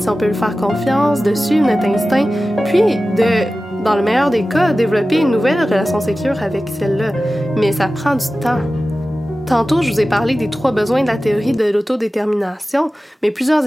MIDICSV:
0, 0, Header, 1, 2, 480
1, 0, Start_track
1, 0, Tempo, 632911
1, 545, Time_signature, 4, 2, 24, 8
1, 2939, Tempo, 647249
1, 3899, Tempo, 696056
1, 4379, Tempo, 641026
1, 5339, Tempo, 674157
1, 5819, Tempo, 724638
1, 8305, End_track
2, 0, Start_track
2, 0, Title_t, "Felt piano"
2, 0, Program_c, 0, 0
2, 0, Control_c, 0, 64, 127
2, 0, Note_on_c, 0, 39, 57
2, 0, Note_on_c, 0, 46, 46
2, 0, Note_on_c, 0, 53, 37
2, 0, Note_on_c, 0, 54, 45
2, 0, Note_on_c, 0, 63, 46
2, 0, Note_on_c, 0, 66, 47
2, 0, Note_on_c, 0, 70, 74
2, 57, Note_off_c, 0, 63, 0
2, 57, Note_on_c, 0, 63, 47
2, 130, Note_off_c, 0, 54, 0
2, 180, Note_on_c, 0, 54, 44
2, 253, Note_off_c, 0, 63, 0
2, 307, Note_off_c, 0, 53, 0
2, 307, Note_on_c, 0, 53, 39
2, 375, Note_off_c, 0, 54, 0
2, 427, Note_off_c, 0, 53, 0
2, 430, Note_on_c, 0, 54, 42
2, 527, Note_on_c, 0, 77, 93
2, 545, Note_off_c, 0, 46, 0
2, 545, Note_on_c, 0, 46, 59
2, 548, Note_off_c, 0, 54, 0
2, 558, Control_c, 0, 64, 0
2, 560, Note_off_c, 0, 39, 0
2, 561, Note_off_c, 0, 66, 0
2, 567, Note_off_c, 0, 70, 0
2, 668, Note_on_c, 0, 56, 47
2, 683, Control_c, 0, 64, 127
2, 790, Note_on_c, 0, 68, 53
2, 861, Note_off_c, 0, 56, 0
2, 901, Note_on_c, 0, 56, 45
2, 983, Note_off_c, 0, 68, 0
2, 1028, Note_on_c, 0, 61, 48
2, 1099, Note_off_c, 0, 56, 0
2, 1161, Note_on_c, 0, 56, 47
2, 1221, Note_off_c, 0, 61, 0
2, 1244, Note_on_c, 0, 78, 97
2, 1261, Note_off_c, 0, 77, 0
2, 1261, Note_on_c, 0, 54, 41
2, 1346, Note_off_c, 0, 56, 0
2, 1357, Note_on_c, 0, 77, 84
2, 1369, Note_on_c, 0, 56, 44
2, 1375, Note_off_c, 0, 78, 0
2, 1383, Note_off_c, 0, 54, 0
2, 1466, Note_on_c, 0, 75, 92
2, 1475, Note_off_c, 0, 46, 0
2, 1481, Note_on_c, 0, 53, 49
2, 1489, Note_off_c, 0, 77, 0
2, 1565, Note_off_c, 0, 56, 0
2, 1595, Note_on_c, 0, 56, 45
2, 1681, Note_off_c, 0, 53, 0
2, 1711, Note_on_c, 0, 68, 45
2, 1799, Note_off_c, 0, 56, 0
2, 1841, Note_on_c, 0, 56, 44
2, 1917, Note_off_c, 0, 68, 0
2, 1954, Note_on_c, 0, 73, 90
2, 1958, Note_on_c, 0, 61, 46
2, 1961, Note_off_c, 0, 75, 0
2, 2042, Note_off_c, 0, 56, 0
2, 2089, Note_on_c, 0, 56, 45
2, 2160, Note_off_c, 0, 61, 0
2, 2215, Note_on_c, 0, 54, 37
2, 2283, Note_off_c, 0, 56, 0
2, 2323, Note_on_c, 0, 56, 45
2, 2335, Note_off_c, 0, 54, 0
2, 2440, Note_on_c, 0, 77, 101
2, 2442, Note_off_c, 0, 73, 0
2, 2448, Note_off_c, 0, 56, 0
2, 2456, Note_on_c, 0, 42, 60
2, 2467, Control_c, 0, 64, 0
2, 2575, Note_on_c, 0, 54, 45
2, 2605, Control_c, 0, 64, 127
2, 2686, Note_on_c, 0, 66, 49
2, 2768, Note_off_c, 0, 54, 0
2, 2810, Note_on_c, 0, 54, 47
2, 2885, Note_off_c, 0, 66, 0
2, 2945, Note_on_c, 0, 61, 47
2, 3007, Note_off_c, 0, 54, 0
2, 3071, Note_on_c, 0, 54, 47
2, 3134, Note_off_c, 0, 61, 0
2, 3194, Note_on_c, 0, 53, 38
2, 3257, Note_off_c, 0, 54, 0
2, 3306, Note_off_c, 0, 53, 0
2, 3315, Note_on_c, 0, 54, 43
2, 3390, Note_off_c, 0, 42, 0
2, 3411, Note_off_c, 0, 77, 0
2, 3420, Note_on_c, 0, 75, 73
2, 3433, Note_on_c, 0, 49, 46
2, 3498, Note_off_c, 0, 54, 0
2, 3546, Note_on_c, 0, 54, 44
2, 3616, Note_off_c, 0, 49, 0
2, 3657, Note_on_c, 0, 66, 45
2, 3731, Note_off_c, 0, 54, 0
2, 3768, Note_on_c, 0, 54, 40
2, 3848, Note_off_c, 0, 66, 0
2, 3879, Note_on_c, 0, 70, 79
2, 3890, Note_on_c, 0, 61, 44
2, 3898, Note_off_c, 0, 75, 0
2, 3963, Note_off_c, 0, 54, 0
2, 4008, Note_on_c, 0, 54, 41
2, 4083, Note_off_c, 0, 61, 0
2, 4119, Note_on_c, 0, 53, 37
2, 4207, Note_off_c, 0, 54, 0
2, 4250, Note_off_c, 0, 53, 0
2, 4250, Note_on_c, 0, 54, 39
2, 4369, Note_off_c, 0, 70, 0
2, 4370, Note_on_c, 0, 75, 84
2, 4373, Note_off_c, 0, 54, 0
2, 4381, Note_on_c, 0, 41, 53
2, 4389, Control_c, 0, 64, 0
2, 4492, Control_c, 0, 64, 127
2, 4501, Note_on_c, 0, 51, 44
2, 4626, Note_on_c, 0, 63, 44
2, 4693, Note_off_c, 0, 51, 0
2, 4748, Note_on_c, 0, 51, 42
2, 4814, Note_off_c, 0, 63, 0
2, 4859, Note_on_c, 0, 65, 41
2, 4933, Note_off_c, 0, 51, 0
2, 4971, Note_on_c, 0, 51, 42
2, 5049, Note_off_c, 0, 65, 0
2, 5091, Note_on_c, 0, 49, 34
2, 5164, Note_off_c, 0, 51, 0
2, 5213, Note_off_c, 0, 49, 0
2, 5218, Note_on_c, 0, 51, 38
2, 5310, Note_off_c, 0, 41, 0
2, 5331, Note_on_c, 0, 72, 74
2, 5333, Note_off_c, 0, 75, 0
2, 5340, Note_on_c, 0, 48, 37
2, 5407, Note_off_c, 0, 51, 0
2, 5461, Note_on_c, 0, 51, 37
2, 5526, Note_off_c, 0, 48, 0
2, 5578, Note_on_c, 0, 63, 37
2, 5648, Note_off_c, 0, 51, 0
2, 5709, Note_on_c, 0, 51, 37
2, 5770, Note_off_c, 0, 63, 0
2, 5816, Note_on_c, 0, 65, 38
2, 5895, Note_off_c, 0, 51, 0
2, 5941, Note_on_c, 0, 51, 37
2, 6005, Note_off_c, 0, 65, 0
2, 6061, Note_on_c, 0, 49, 31
2, 6128, Note_off_c, 0, 51, 0
2, 6161, Note_on_c, 0, 68, 53
2, 6170, Note_on_c, 0, 51, 33
2, 6171, Note_off_c, 0, 72, 0
2, 6177, Note_off_c, 0, 49, 0
2, 6288, Note_off_c, 0, 68, 0
2, 6289, Note_on_c, 0, 70, 59
2, 6293, Note_off_c, 0, 51, 0
2, 6302, Note_on_c, 0, 39, 45
2, 6310, Control_c, 0, 64, 0
2, 6406, Control_c, 0, 64, 127
2, 6426, Note_on_c, 0, 51, 33
2, 6538, Note_on_c, 0, 63, 35
2, 6617, Note_off_c, 0, 51, 0
2, 6661, Note_on_c, 0, 51, 35
2, 6734, Note_off_c, 0, 63, 0
2, 6786, Note_on_c, 0, 66, 35
2, 6857, Note_off_c, 0, 51, 0
2, 6905, Note_on_c, 0, 51, 33
2, 6981, Note_off_c, 0, 66, 0
2, 7039, Note_on_c, 0, 49, 31
2, 7100, Note_off_c, 0, 51, 0
2, 7152, Note_on_c, 0, 51, 31
2, 7153, Note_off_c, 0, 49, 0
2, 7243, Note_off_c, 0, 39, 0
2, 7282, Note_on_c, 0, 46, 34
2, 7339, Note_off_c, 0, 51, 0
2, 7388, Note_on_c, 0, 51, 34
2, 7462, Note_off_c, 0, 46, 0
2, 7505, Note_on_c, 0, 63, 37
2, 7575, Note_off_c, 0, 51, 0
2, 7630, Note_on_c, 0, 51, 34
2, 7694, Note_off_c, 0, 63, 0
2, 7738, Note_off_c, 0, 70, 0
2, 7748, Note_on_c, 0, 66, 38
2, 7819, Note_off_c, 0, 51, 0
2, 7864, Note_on_c, 0, 51, 34
2, 7941, Note_off_c, 0, 66, 0
2, 7995, Note_on_c, 0, 49, 29
2, 8061, Note_off_c, 0, 51, 0
2, 8100, Note_on_c, 0, 51, 32
2, 8112, Note_off_c, 0, 49, 0
2, 8219, Note_off_c, 0, 51, 0
2, 8221, Note_on_c, 0, 46, 35
2, 8223, Note_on_c, 0, 70, 31
2, 8237, Control_c, 0, 64, 0
2, 8305, Note_off_c, 0, 46, 0
2, 8305, Note_off_c, 0, 70, 0
2, 8305, End_track
0, 0, End_of_file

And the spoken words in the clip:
si on peut lui faire confiance, de suivre notre instinct, puis de, dans le meilleur des cas, développer une nouvelle relation sécure avec celle-là. Mais ça prend du temps. Tantôt, je vous ai parlé des trois besoins de la théorie de l'autodétermination, mais plusieurs